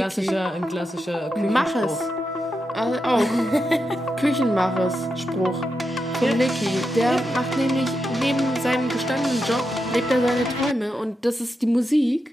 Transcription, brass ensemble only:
0, 0, Header, 1, 2, 480
1, 0, Start_track
1, 0, Tempo, 344828
1, 391, Time_signature, 4, 2, 24, 8
1, 14911, End_track
2, 0, Start_track
2, 0, Title_t, "Brass ensemble"
2, 0, Program_c, 0, 61
2, 1592, Note_on_c, 0, 64, 90
2, 1592, Note_on_c, 0, 71, 82
2, 1592, Note_on_c, 0, 76, 104
2, 3483, Note_off_c, 0, 64, 0
2, 3483, Note_off_c, 0, 71, 0
2, 3483, Note_off_c, 0, 76, 0
2, 3512, Note_on_c, 0, 64, 92
2, 3512, Note_on_c, 0, 71, 83
2, 3512, Note_on_c, 0, 76, 103
2, 5403, Note_off_c, 0, 64, 0
2, 5403, Note_off_c, 0, 71, 0
2, 5403, Note_off_c, 0, 76, 0
2, 5432, Note_on_c, 0, 64, 93
2, 5432, Note_on_c, 0, 71, 86
2, 5432, Note_on_c, 0, 76, 106
2, 7323, Note_off_c, 0, 64, 0
2, 7323, Note_off_c, 0, 71, 0
2, 7323, Note_off_c, 0, 76, 0
2, 7712, Note_on_c, 0, 64, 80
2, 7712, Note_on_c, 0, 71, 72
2, 7712, Note_on_c, 0, 76, 83
2, 9255, Note_off_c, 0, 64, 0
2, 9255, Note_off_c, 0, 71, 0
2, 9255, Note_off_c, 0, 76, 0
2, 9272, Note_on_c, 0, 64, 94
2, 9272, Note_on_c, 0, 71, 86
2, 9272, Note_on_c, 0, 76, 104
2, 11163, Note_off_c, 0, 64, 0
2, 11163, Note_off_c, 0, 71, 0
2, 11163, Note_off_c, 0, 76, 0
2, 11192, Note_on_c, 0, 64, 93
2, 11192, Note_on_c, 0, 71, 83
2, 11192, Note_on_c, 0, 76, 106
2, 13083, Note_off_c, 0, 64, 0
2, 13083, Note_off_c, 0, 71, 0
2, 13083, Note_off_c, 0, 76, 0
2, 13112, Note_on_c, 0, 64, 95
2, 13112, Note_on_c, 0, 71, 89
2, 13112, Note_on_c, 0, 76, 105
2, 14911, Note_off_c, 0, 64, 0
2, 14911, Note_off_c, 0, 71, 0
2, 14911, Note_off_c, 0, 76, 0
2, 14911, End_track
0, 0, End_of_file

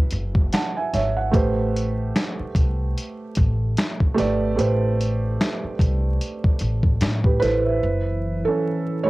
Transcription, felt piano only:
0, 0, Header, 1, 2, 480
1, 0, Start_track
1, 0, Tempo, 810811
1, 790, Time_signature, 4, 2, 24, 8
1, 5383, End_track
2, 0, Start_track
2, 0, Title_t, "Felt piano"
2, 0, Program_c, 0, 0
2, 0, Control_c, 0, 64, 127
2, 0, Note_on_c, 0, 54, 90
2, 0, Note_on_c, 0, 64, 84
2, 0, Note_on_c, 0, 68, 75
2, 0, Note_on_c, 0, 71, 94
2, 312, Note_on_c, 0, 81, 63
2, 315, Note_on_c, 0, 78, 56
2, 445, Note_off_c, 0, 81, 0
2, 447, Note_off_c, 0, 78, 0
2, 454, Note_on_c, 0, 80, 68
2, 458, Note_on_c, 0, 76, 59
2, 547, Note_off_c, 0, 80, 0
2, 548, Note_off_c, 0, 76, 0
2, 559, Note_on_c, 0, 76, 80
2, 560, Note_on_c, 0, 73, 61
2, 689, Note_off_c, 0, 76, 0
2, 690, Note_off_c, 0, 73, 0
2, 690, Note_on_c, 0, 78, 63
2, 778, Note_on_c, 0, 57, 82
2, 787, Note_on_c, 0, 67, 80
2, 794, Note_off_c, 0, 71, 0
2, 794, Note_on_c, 0, 71, 71
2, 799, Control_c, 0, 64, 0
2, 800, Note_off_c, 0, 64, 0
2, 802, Note_off_c, 0, 54, 0
2, 804, Note_on_c, 0, 72, 83
2, 805, Note_off_c, 0, 68, 0
2, 886, Control_c, 0, 64, 127
2, 919, Note_off_c, 0, 78, 0
2, 1457, Note_off_c, 0, 57, 0
2, 1462, Note_off_c, 0, 67, 0
2, 1465, Note_off_c, 0, 71, 0
2, 1470, Note_off_c, 0, 72, 0
2, 2452, Note_on_c, 0, 57, 91
2, 2461, Note_on_c, 0, 67, 83
2, 2473, Note_on_c, 0, 71, 77
2, 2482, Note_on_c, 0, 74, 106
2, 2640, Note_off_c, 0, 57, 0
2, 2645, Note_off_c, 0, 67, 0
2, 2650, Note_off_c, 0, 71, 0
2, 2655, Note_off_c, 0, 74, 0
2, 2698, Note_on_c, 0, 57, 83
2, 2707, Note_on_c, 0, 67, 72
2, 2714, Note_on_c, 0, 71, 78
2, 2725, Note_on_c, 0, 72, 89
2, 3377, Note_off_c, 0, 57, 0
2, 3382, Note_off_c, 0, 67, 0
2, 3385, Note_off_c, 0, 71, 0
2, 3391, Note_off_c, 0, 72, 0
2, 4292, Note_on_c, 0, 71, 62
2, 4297, Note_on_c, 0, 67, 54
2, 4370, Note_off_c, 0, 71, 0
2, 4379, Note_on_c, 0, 71, 108
2, 4388, Note_off_c, 0, 67, 0
2, 4389, Note_on_c, 0, 72, 76
2, 4391, Note_on_c, 0, 69, 65
2, 4394, Note_on_c, 0, 64, 74
2, 4524, Note_off_c, 0, 72, 0
2, 4525, Note_off_c, 0, 69, 0
2, 4532, Note_on_c, 0, 76, 61
2, 4534, Note_on_c, 0, 72, 50
2, 4637, Control_c, 0, 64, 0
2, 4723, Control_c, 0, 64, 127
2, 4760, Note_off_c, 0, 76, 0
2, 4761, Note_off_c, 0, 72, 0
2, 4983, Note_off_c, 0, 71, 0
2, 4990, Note_off_c, 0, 64, 0
2, 5002, Note_on_c, 0, 69, 85
2, 5019, Note_on_c, 0, 61, 60
2, 5330, Note_off_c, 0, 61, 0
2, 5349, Note_on_c, 0, 73, 96
2, 5354, Note_on_c, 0, 52, 56
2, 5354, Note_on_c, 0, 56, 55
2, 5356, Note_off_c, 0, 69, 0
2, 5360, Note_on_c, 0, 57, 62
2, 5363, Note_on_c, 0, 64, 77
2, 5383, Note_off_c, 0, 52, 0
2, 5383, Note_off_c, 0, 56, 0
2, 5383, Note_off_c, 0, 57, 0
2, 5383, Note_off_c, 0, 64, 0
2, 5383, Note_off_c, 0, 73, 0
2, 5383, End_track
0, 0, End_of_file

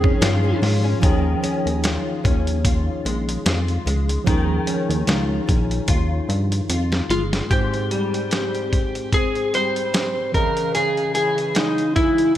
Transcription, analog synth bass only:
0, 0, Header, 1, 2, 480
1, 0, Start_track
1, 0, Tempo, 809717
1, 609, Time_signature, 4, 2, 24, 8
1, 7336, End_track
2, 0, Start_track
2, 0, Title_t, "Analog synth bass"
2, 0, Program_c, 0, 38
2, 0, Note_on_c, 0, 41, 92
2, 80, Note_off_c, 0, 41, 0
2, 126, Note_on_c, 0, 43, 92
2, 320, Note_off_c, 0, 43, 0
2, 369, Note_on_c, 0, 44, 98
2, 561, Note_off_c, 0, 44, 0
2, 610, Note_on_c, 0, 39, 92
2, 802, Note_off_c, 0, 39, 0
2, 983, Note_on_c, 0, 39, 94
2, 1174, Note_off_c, 0, 39, 0
2, 1333, Note_on_c, 0, 39, 79
2, 1716, Note_off_c, 0, 39, 0
2, 1811, Note_on_c, 0, 34, 110
2, 2002, Note_off_c, 0, 34, 0
2, 2051, Note_on_c, 0, 41, 93
2, 2242, Note_off_c, 0, 41, 0
2, 2289, Note_on_c, 0, 37, 88
2, 2481, Note_off_c, 0, 37, 0
2, 2532, Note_on_c, 0, 39, 92
2, 2723, Note_off_c, 0, 39, 0
2, 2899, Note_on_c, 0, 39, 99
2, 2987, Note_off_c, 0, 39, 0
2, 3008, Note_on_c, 0, 37, 81
2, 3201, Note_off_c, 0, 37, 0
2, 3252, Note_on_c, 0, 34, 81
2, 3443, Note_off_c, 0, 34, 0
2, 3488, Note_on_c, 0, 39, 79
2, 3681, Note_off_c, 0, 39, 0
2, 3727, Note_on_c, 0, 43, 90
2, 3920, Note_off_c, 0, 43, 0
2, 3967, Note_on_c, 0, 41, 91
2, 4160, Note_off_c, 0, 41, 0
2, 4205, Note_on_c, 0, 31, 77
2, 4399, Note_off_c, 0, 31, 0
2, 7336, End_track
0, 0, End_of_file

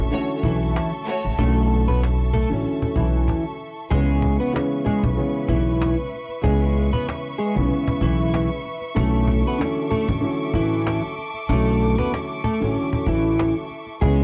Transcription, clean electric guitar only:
0, 0, Header, 1, 2, 480
1, 0, Start_track
1, 0, Tempo, 631579
1, 1053, Time_signature, 4, 2, 24, 8
1, 10818, End_track
2, 0, Start_track
2, 0, Title_t, "Clean electric guitar"
2, 0, Program_c, 0, 27
2, 339, Note_on_c, 0, 64, 75
2, 345, Note_on_c, 0, 52, 68
2, 688, Note_off_c, 0, 64, 0
2, 691, Note_off_c, 0, 52, 0
2, 1054, Note_on_c, 0, 69, 108
2, 1060, Note_on_c, 0, 57, 84
2, 1406, Note_off_c, 0, 69, 0
2, 1409, Note_off_c, 0, 57, 0
2, 1428, Note_on_c, 0, 71, 79
2, 1434, Note_on_c, 0, 59, 61
2, 1523, Note_off_c, 0, 71, 0
2, 1526, Note_off_c, 0, 59, 0
2, 1773, Note_on_c, 0, 69, 84
2, 1779, Note_on_c, 0, 57, 64
2, 1894, Note_off_c, 0, 69, 0
2, 1897, Note_off_c, 0, 57, 0
2, 2258, Note_on_c, 0, 64, 78
2, 2264, Note_on_c, 0, 52, 61
2, 2608, Note_off_c, 0, 64, 0
2, 2611, Note_off_c, 0, 52, 0
2, 2967, Note_on_c, 0, 68, 108
2, 2973, Note_on_c, 0, 56, 85
2, 3322, Note_off_c, 0, 68, 0
2, 3325, Note_off_c, 0, 56, 0
2, 3344, Note_on_c, 0, 71, 79
2, 3349, Note_on_c, 0, 59, 61
2, 3440, Note_off_c, 0, 71, 0
2, 3443, Note_off_c, 0, 59, 0
2, 3692, Note_on_c, 0, 68, 85
2, 3699, Note_on_c, 0, 56, 67
2, 3814, Note_off_c, 0, 68, 0
2, 3817, Note_off_c, 0, 56, 0
2, 4174, Note_on_c, 0, 64, 82
2, 4180, Note_on_c, 0, 52, 63
2, 4525, Note_off_c, 0, 64, 0
2, 4529, Note_off_c, 0, 52, 0
2, 4891, Note_on_c, 0, 68, 103
2, 4898, Note_on_c, 0, 56, 84
2, 5244, Note_off_c, 0, 68, 0
2, 5248, Note_off_c, 0, 56, 0
2, 5266, Note_on_c, 0, 71, 80
2, 5272, Note_on_c, 0, 59, 62
2, 5361, Note_off_c, 0, 71, 0
2, 5365, Note_off_c, 0, 59, 0
2, 5611, Note_on_c, 0, 68, 81
2, 5617, Note_on_c, 0, 56, 66
2, 5733, Note_off_c, 0, 68, 0
2, 5736, Note_off_c, 0, 56, 0
2, 6097, Note_on_c, 0, 64, 79
2, 6103, Note_on_c, 0, 52, 65
2, 6447, Note_off_c, 0, 64, 0
2, 6450, Note_off_c, 0, 52, 0
2, 6809, Note_on_c, 0, 69, 102
2, 6815, Note_on_c, 0, 57, 85
2, 7163, Note_off_c, 0, 69, 0
2, 7166, Note_off_c, 0, 57, 0
2, 7199, Note_on_c, 0, 71, 84
2, 7204, Note_on_c, 0, 59, 65
2, 7289, Note_off_c, 0, 71, 0
2, 7292, Note_off_c, 0, 59, 0
2, 7528, Note_on_c, 0, 69, 85
2, 7534, Note_on_c, 0, 57, 63
2, 7651, Note_off_c, 0, 69, 0
2, 7654, Note_off_c, 0, 57, 0
2, 8018, Note_on_c, 0, 64, 81
2, 8025, Note_on_c, 0, 52, 68
2, 8368, Note_off_c, 0, 64, 0
2, 8371, Note_off_c, 0, 52, 0
2, 8736, Note_on_c, 0, 69, 112
2, 8741, Note_on_c, 0, 57, 91
2, 9086, Note_off_c, 0, 69, 0
2, 9089, Note_off_c, 0, 57, 0
2, 9110, Note_on_c, 0, 71, 82
2, 9116, Note_on_c, 0, 59, 64
2, 9204, Note_off_c, 0, 71, 0
2, 9207, Note_off_c, 0, 59, 0
2, 9454, Note_on_c, 0, 69, 86
2, 9461, Note_on_c, 0, 57, 66
2, 9575, Note_off_c, 0, 69, 0
2, 9578, Note_off_c, 0, 57, 0
2, 9940, Note_on_c, 0, 64, 81
2, 9947, Note_on_c, 0, 52, 63
2, 10289, Note_off_c, 0, 64, 0
2, 10292, Note_off_c, 0, 52, 0
2, 10649, Note_on_c, 0, 68, 109
2, 10656, Note_on_c, 0, 56, 86
2, 10818, Note_off_c, 0, 56, 0
2, 10818, Note_off_c, 0, 68, 0
2, 10818, End_track
0, 0, End_of_file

